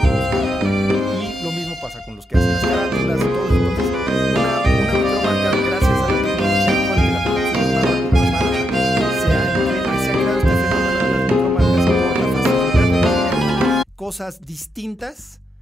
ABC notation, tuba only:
X:1
M:2/4
L:1/8
Q:"Swing 16ths" 1/4=104
K:none
V:1 name="Tuba" clef=bass
C,, z G,,2 | z4 | F,, z C,,2 | F,, z C,,2 |
C,, z G,,2 | C,, z G,,2 | F,, z C,,2 | F,, z C,,2 |
C,, z C,,2 | F,, z C,,2 | F,,2 C,,2 | F,,2 D,,2 |]